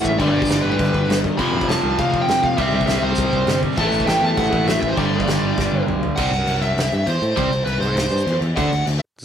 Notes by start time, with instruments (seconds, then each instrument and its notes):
Already playing: overdriven electric guitar A2 E3 A3
0.04 picked electric bass A1, lead electric guitar E5, kick
0.18 picked electric bass G1, overdriven electric guitar G2 D3 G3, lead electric guitar D5, kick, crash
0.34 picked electric bass G1
0.42 kick
0.49 picked electric bass G1, snare, crash
0.61 picked electric bass G1, lead electric guitar B4
0.79 picked electric bass G1, kick, crash
0.94 picked electric bass G1, kick
1.08 picked electric bass G1, snare, crash
1.24 kick
1.37 picked electric bass F1, overdriven electric guitar F2 C3 F3, lead electric guitar B5, kick, crash
1.53 picked electric bass F1
1.61 kick
1.68 picked electric bass F1, lead electric guitar A5, snare, crash
1.83 picked electric bass C2
1.98 picked electric bass F1, lead electric guitar F5, kick, crash
2.13 picked electric bass F1, kick
2.21 lead electric guitar G5
2.28 picked electric bass F1, snare, crash
2.43 picked electric bass F1, lead electric guitar F5, kick
2.57 picked electric bass C2, overdriven electric guitar C3 G3 C4, lead electric guitar E5, kick, crash
2.72 picked electric bass C2
2.81 kick
2.87 picked electric bass C2, snare, crash
3.02 picked electric bass C2, lead electric guitar C5
3.18 picked electric bass C2, kick, crash
3.33 picked electric bass C2, kick
3.47 picked electric bass G1, snare, crash
3.63 kick
3.77 picked electric bass A1, overdriven electric guitar A2 E3 A3, lead electric guitar A5, kick, crash
3.92 picked electric bass A1
4.00 kick
4.06 picked electric bass A1, lead electric guitar G5, snare, crash
4.21 picked electric bass E2, lead electric guitar A5
4.37 picked electric bass A1, lead electric guitar F#5, kick, crash
4.52 picked electric bass A1, kick
4.67 picked electric bass A1, lead electric guitar E5, snare, crash
4.82 picked electric bass A1, kick
4.89 lead electric guitar C5
4.97 picked electric bass G1, overdriven electric guitar G2 D3 G3, lead electric guitar D5, kick, crash
5.11 picked electric bass G1
5.20 kick
5.26 picked electric bass G1, snare, crash
5.41 picked electric bass G1
5.57 picked electric bass G1, kick, snare
5.72 picked electric bass G1
5.87 picked electric bass B1, mid tom
6.03 floor tom
6.16 picked electric bass C2, overdriven electric guitar C3 G3 C4, lead electric guitar F#5, kick, crash
6.31 picked electric bass C2, crash
6.47 picked electric bass C2, crash
6.61 picked electric bass C2, lead electric guitar E5, crash
6.77 picked electric bass C2, snare, crash
6.92 picked electric bass G2, crash
7.07 picked electric bass E2, lead electric guitar C5, crash
7.22 picked electric bass A2, crash
7.37 picked electric bass C2, overdriven electric guitar C3 G3 C4, lead electric guitar C5, kick, crash
7.50 picked electric bass C2, crash
7.65 picked electric bass C2, lead electric guitar B4, crash
7.80 picked electric bass C2, lead electric guitar C5, crash
7.96 picked electric bass C2, snare, crash
8.11 picked electric bass G2, crash
8.26 picked electric bass E2, crash
8.41 picked electric bass E2, crash
8.56 picked electric bass D2, overdriven electric guitar D3 A3 D4, lead electric guitar F#5, kick, crash
8.72 picked electric bass D2, crash
8.87 picked electric bass D2, crash